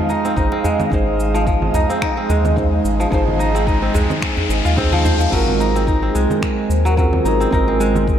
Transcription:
Already playing: F3 G#3 C4 D#4 G#4 C5 D#5 F5
0.09 D#4, djembe tone, cabasa
0.25 C4, cabasa
0.36 G#1 D#4 G#4 C5, kick, cabasa
0.52 C4, djembe slap
0.64 G#3, djembe tone, djembe bass, cabasa
0.80 djembe tone, low conga, cabasa
0.90 G#1 D#4 G#4 C5, kick, riser, cabasa
1.20 cabasa
1.34 F3, cabasa
1.47 F3, kick, cabasa
1.62 low conga
1.74 C2 D#4, djembe slap, djembe tone, djembe bass, cabasa
1.90 C4, cabasa
2.02 D#4, finger snap, kick, cabasa
2.17 C4
2.29 D#2 G#3, djembe slap, djembe tone, cabasa
2.45 djembe slap, low conga, cabasa
2.56 D#4 G#4 C5, kick, cabasa
2.85 G#1, djembe tone, cabasa
3.00 F3, cabasa
3.10 G#1 F3 D#4 G#4 C5, kick, cabasa
3.28 low conga
3.39 D#4, djembe tone, cabasa
3.55 C4, cabasa
3.67 D#4, kick, cabasa
3.82 C4
3.94 C2 G#3, djembe slap, djembe tone, djembe bass, cabasa
4.10 low conga, cabasa
4.22 finger snap, kick, cabasa
4.37 djembe bass
4.49 G#1, djembe tone, cabasa
4.65 D#2 F4, cabasa
4.76 C4 D#4 G#4 C5, kick, cabasa
4.92 F3, djembe slap, low conga
5.05 C5, djembe tone, djembe bass, cabasa
5.20 F3, djembe slap, djembe tone, cabasa
5.30 G#1 F#3 G#3 C4 F4, kick, crash, cabasa
5.34 A#4
5.48 low conga
5.60 D#4 C5, cabasa
5.75 C4, cabasa
5.87 D#4, kick, cabasa
5.92 A#4
6.02 C4
6.15 C2 G#3, cabasa
6.30 low conga, cabasa
6.42 finger snap, kick, cabasa
6.70 D#2, cabasa
6.85 F#3, cabasa
6.97 F#3 C4 F4 A#4, kick, cabasa
7.13 low conga
7.25 G#1 D#4, cabasa
7.40 C4, cabasa
7.50 G#1 C4 D#4 F4 A#4, kick, cabasa
7.68 C4
7.80 G#3, cabasa
7.95 low conga, cabasa
8.08 kick, cabasa

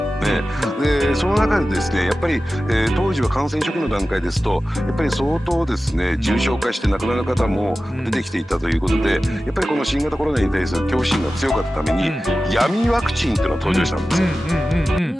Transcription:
Already playing: G1 G3 B3 D4 F#4 G4 B4 D5
0.25 G3 D4 F#4 B4, closed hi-hat
0.62 E4 C#5, cross-stick, closed hi-hat
0.85 F#1, kick
1.00 D#1 G3 D4 F#4 B4, closed hi-hat
1.24 cross-stick
1.37 E1 G3 D4 F#4 A4, kick, closed hi-hat
1.75 B3 G4, closed hi-hat
1.98 cross-stick
2.11 cross-stick, closed hi-hat
2.35 cross-stick
2.50 G1 G3 D4 F#4, closed hi-hat
2.72 kick
2.87 G3 D4 F#4 B4, kick, closed hi-hat
3.23 kick, closed hi-hat
3.61 G3 D4 F#4 B4, cross-stick, closed hi-hat
3.87 G1
3.99 G#1, closed hi-hat
4.24 cross-stick
4.36 A1, kick, closed hi-hat
4.75 G3 B3 C4, closed hi-hat
4.99 cross-stick
5.12 cross-stick, closed hi-hat
5.36 cross-stick
5.51 C2, closed hi-hat
5.87 muted hollow-body jazz guitar stroke, kick, closed hi-hat
6.25 G3 B3 C4 E4 B4, closed hi-hat
6.62 cross-stick, closed hi-hat
6.85 B1, kick
7.00 F1 G3 C4 E4 B4, closed hi-hat
7.24 cross-stick
7.37 F#1 G#3 A3 E4, kick, closed hi-hat
7.76 closed hi-hat
7.99 cross-stick
8.13 cross-stick, closed hi-hat
8.36 cross-stick
8.51 G#1, closed hi-hat
8.72 kick, cross-stick
8.87 G#3 A3 E4 G#4 C#5, kick, closed hi-hat
9.24 kick, closed hi-hat
9.62 A3 E4 G#4 C#5, cross-stick, closed hi-hat
9.88 G#1
10.00 D#1, closed hi-hat
10.24 cross-stick
10.37 E1 G3 D4 F#4, kick, closed hi-hat
10.75 D4 B4, closed hi-hat
10.99 snare
11.11 snare, clap, closed hi-hat
11.35 snare
11.49 G1 G4 E5, closed hi-hat
11.86 G4 E5, muted hollow-body jazz guitar stroke, kick, closed hi-hat
12.24 F#1 G3 D4 F#4 B4 D5, closed hi-hat
12.60 snare, clap, closed hi-hat
12.84 E1, kick
12.99 D#1 G3 D4 F#4 B4, closed hi-hat
13.22 snare
13.35 E1 E4 C#5, kick, closed hi-hat
13.74 G3 D4 F#4 B4, closed hi-hat
13.97 snare
14.11 E4 C#5, snare, clap, closed hi-hat
14.35 snare
14.49 E1 F#4 D5, closed hi-hat
14.71 kick
14.86 G3 D4 F#4 B4 D5, kick, closed hi-hat

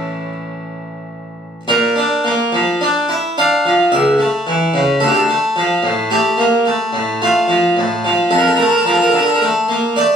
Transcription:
Already playing: A2 E3 C#4 E4 A4
1.68 A#2 A#4
1.96 D4
2.24 A#3
2.52 F3
2.81 D4
3.09 E4
3.38 D4 F5
3.65 F3
3.92 C#2 E5
4.18 A3
4.47 E3
4.74 C#3
5.00 D2 A4
5.08 G4
5.14 A4
5.28 A3
5.56 F3
5.83 A2
6.11 A3 G4
6.38 A#3
6.66 A3
6.93 A2
7.22 A3 F4
7.48 F3
7.77 A2
8.05 F3
8.31 F2 A4
8.38 A#4
8.47 A4
8.56 A3 A#4
8.62 A4
8.69 A#4
8.77 A4
8.85 F3 A#4
8.94 A4
9.02 A#4
9.09 D3 A4
9.18 A#4
9.26 A4
9.34 A#4
9.41 A3 A4
9.68 A#3
9.96 A3 D5

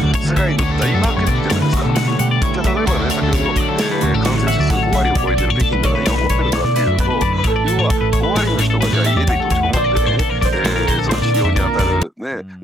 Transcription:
Already playing: D2 A2 D3 F#3 A3 D4 F#4
0.03 D2 D5
0.13 D2 A4 C#5, kick, closed hi-hat
0.24 D3 A4
0.36 C#4 E5, kick, closed hi-hat
0.48 D5
0.58 D2 D3 G3 B3 C#5, kick, closed hi-hat
0.63 D4
0.71 A4
0.82 B2 A3 C#5, closed hi-hat
0.94 F#2 A4
1.04 C#5, kick, closed hi-hat
1.17 F#2 C#5
1.27 B2 D3 D5, kick, closed hi-hat
1.38 A4
1.50 F#2 A3 C#5, snare, closed hi-hat
1.61 D3 B4
1.73 D2 F#4, kick, snare, closed hi-hat
1.84 B2 A4
1.95 F#5, snare, closed hi-hat
2.08 C#5
2.19 B2 G4 F#5, closed hi-hat
2.31 D5
2.41 D2 E4 C#5, kick, closed hi-hat
2.55 A4
2.64 A3 E5, kick, closed hi-hat
2.77 D5
2.86 D2 D3 F#3 A3 D4 F#4 C#5, kick, closed hi-hat
2.99 A4
3.10 C#5, closed hi-hat
3.21 D2 A4
3.33 F#3 C#5, kick, closed hi-hat
3.46 C#5
3.55 D3 D5, kick, closed hi-hat
3.68 A4
3.79 C#5, snare, closed hi-hat
3.92 B4
4.01 D2 A2 F#4, closed hi-hat
4.13 A1 A4
4.25 F#3 F#5, snare, closed hi-hat
4.37 C#5
4.47 F#4 E5 F#5, closed hi-hat
4.58 D2 D5
4.70 A1 D2 A4 C#5 F#5, kick, snare, closed hi-hat
4.83 A4
4.92 B1 C#4 E5, kick, snare, closed hi-hat
5.05 D5
5.14 B1 B2 C#5 D5, kick, closed hi-hat
5.27 D5
5.37 D3 A4, kick, closed hi-hat
5.50 B2 C#5
5.60 A3 A4, kick, closed hi-hat
5.72 B1 B4
5.83 D3 C#5 D5, kick, closed hi-hat
5.95 B4
6.05 B1 D4 B4 C#5, snare, closed hi-hat
6.18 B4
6.29 B1 D3 C#5, kick, closed hi-hat
6.41 A4
6.52 A3 C#5 D5, snare, closed hi-hat
6.64 B2 D5
6.76 E4 B4, snare, closed hi-hat
6.87 F#2 E5
6.98 B2 B4 D5, kick, closed hi-hat
7.10 B4
7.21 F#2 D3 D5, kick, closed hi-hat
7.33 B4
7.38 B4
7.44 A1 A2 A4 C#5, kick, closed hi-hat
7.56 D5
7.66 E3 A4, closed hi-hat
7.78 A2 C#5
7.90 A3 A4, kick, closed hi-hat
8.01 A1 B4
8.12 E3 C#5, kick, closed hi-hat
8.23 B4
8.35 A1 C#4 C#5, snare, closed hi-hat
8.47 B4
8.58 A1 E3 C#5, snare, closed hi-hat
8.70 A4
8.81 F#3 B4, snare, closed hi-hat
8.92 A2 A3 C#5
9.04 G4 A4 E5, closed hi-hat
9.15 E2 D5
9.27 G2 C#5 F#5, kick, closed hi-hat
9.40 A4
9.50 E2 A2 C#5, kick, closed hi-hat
9.63 B4
9.73 A#1 A#2 D3 A#3 C4 C5 D5, kick, closed hi-hat
9.77 D4
9.84 D5
9.95 D3 A4, kick, closed hi-hat
10.06 A#2 C5
10.19 A#3 A4, kick, closed hi-hat
10.30 A#1 A#4
10.41 D3 C5 D5, kick, snare, closed hi-hat
10.53 A#4
10.64 A#1 C4 A#4 C5, snare, closed hi-hat
10.76 A#4
10.87 A#1 D3 C5, kick, closed hi-hat
10.99 A4
11.09 A#3 C5, snare, closed hi-hat
11.13 D5
11.21 A#2 D5
11.34 D4 A#4, snare, closed hi-hat
11.43 F2 E5
11.56 A#2 A#4 D5, kick, closed hi-hat
11.68 A#4
11.79 F2 D3 D5, kick, snare, closed hi-hat
11.92 A#4

